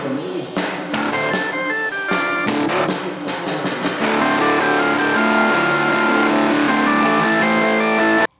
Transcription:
0.18 open hi-hat
0.55 snare, open hi-hat
0.93 D2 A2 D3, kick, open hi-hat
1.11 D2 A2 D3 C5
1.31 A4, snare, open hi-hat
1.53 C5
1.70 A4, open hi-hat
1.92 G4
2.08 F4 D5, snare, open hi-hat
2.46 D2 A2 D3, kick, open hi-hat
2.68 D2 A2 D3
2.87 snare, open hi-hat
3.27 snare
3.47 snare
3.64 snare
3.85 snare
4.01 D2 A2
4.05 D3
4.19 D3 C4
4.24 A2
4.37 D2 A2
4.41 D3 D4
4.58 A2 D3 G4
4.79 F4
4.95 D3
4.99 A2 G4
5.15 D2 A2 D3 F4
5.51 D2 A2 D3
5.71 A2 D3
5.90 D2 A2
5.95 D3
6.11 D3
6.15 A2
6.48 A2 D3
6.67 D2 A2 C4
6.71 D3
6.86 D4
7.01 A2 E3 A3
7.22 A3 A4
7.26 E3
7.40 A2 E3 A3 C5
7.60 E3 A3
7.80 D5
7.98 E3 A3 A4
8.18 A2 E3 A3

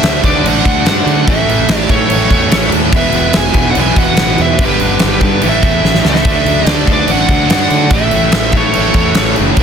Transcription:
Already playing: D3 A3 D4 C5 E5
0.02 D2 D3 A3 D4 F#4, snare, crash
0.23 D2 D3 A3 D4 F#4 B4 D5, kick, crash
0.44 A1 D3 A3 D4 F#4 F#5, crash
0.49 D5
0.65 D2 D3 A3 D4 F#4, kick, crash
0.85 G2 D3 A3 D4 F#4 F#5, snare, crash
0.90 D5
1.05 D3 A3 D4 F#4, crash
1.26 A1 A2 E3 A3 C#4 E4 E5, kick, crash
1.30 A3 A4
1.46 A1 A2 E3 A3 C#4 E4, crash
1.67 A1 A2 E3 A3 C#4 E4, snare, crash
1.74 G4 D5
1.88 A2 E3 A3 C#4 E4 C#5, kick, crash
1.93 A2 A4
2.09 A1 A2 E3 A3 C#4 E4, crash
2.29 E2 A2 E3 A3 C#4 E4, kick, crash
2.50 A1 A2 E3 A3 C#4 E4, snare, crash
2.70 D#2 A2 E3 A3 C#4 E4, crash
2.91 E1 E2 B2 E3 G#3 B3 E4, kick, crash
2.96 E3 B4 E5
3.12 E1 E3 G#3 B3 E4, crash
3.33 E1 E3 G#3 B3 E4 G#5, snare, crash
3.40 E5
3.54 E1 E2 B2 E3 G#3 B3 E4, kick, crash
3.71 E2 D5 F#5
3.75 B1 B2 E3 G#3 B3 E4, crash
3.80 E5 G#5
3.96 E1 E3 G#3 B3 E4 F#5, kick, crash
4.03 B4
4.16 A1 E2 B2 E3 G#3 B3 E4, snare, crash
4.37 E2 E3 G#3 B3 E4 E5, crash
4.46 B4
4.59 G1 G2 D3 G3 B3 D4, kick, crash
4.65 G4 B4
4.80 G1 G2 D3 G3 B3 D4, crash
4.99 G1 G2 D3 G3 B3 D4, snare, crash
5.07 G4 B4
5.21 G2 D3 G3 B3 D4, kick, crash
5.41 A1 A2 E3 A3 C#4 E4, crash
5.48 A4 E5
5.62 E2 A2 E3 A3 C#4 E4, kick, crash
5.83 A1 A2 E3 A3 C#4 E4, snare
5.94 snare
6.02 C#2 A2 E3 A3 C#4 E4, snare
6.09 A4 E5
6.15 snare
6.25 D2 D3 A3 D4 F#4, kick, crash
6.30 D4
6.45 D2 D3 A3 D4 F#4, crash
6.65 D2 D3 A3 D4 F#4 G4 D5, snare, crash
6.87 D2 D3 A3 D4 F#4, kick, crash
6.92 B4 D5
7.08 A1 D3 A3 D4 F#4 D5 F#5, crash
7.29 D2 D3 A3 D4 F#4, kick, crash
7.50 G2 D3 A3 D4 F#4 F#5, snare, crash
7.54 D5
7.70 D3 A3 D4 F#4, crash
7.90 A1 A2 E3 A3 C#4 E4 E5, kick, crash
7.95 A4
8.11 A1 A2 E3 A3 C#4 E4, crash
8.32 A1 A2 E3 A3 C#4 E4, snare, crash
8.52 A2 E3 A3 C#4 E4, kick, crash
8.57 A4 C#5
8.74 A1 A2 E3 A3 C#4 E4, crash
8.94 E2 A2 E3 A3 C#4 E4, kick, crash
9.14 A1 A2 E3 A3 C#4 E4, snare, crash
9.36 F#1 A2 E3 A3 C#4 E4, crash
9.57 E1 E2 E3 G#3 B3, kick, crash

